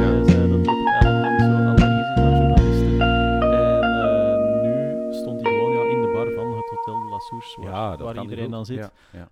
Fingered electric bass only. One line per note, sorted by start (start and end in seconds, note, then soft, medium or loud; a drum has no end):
0.00 0.24 A#1 loud
0.28 0.61 F2 medium
1.02 1.19 A#2 medium
1.39 1.74 A#2 medium
1.78 1.96 A#2 medium
1.97 muted fingered electric bass stroke soft
2.16 2.53 C#2 medium
2.57 6.35 A#1 medium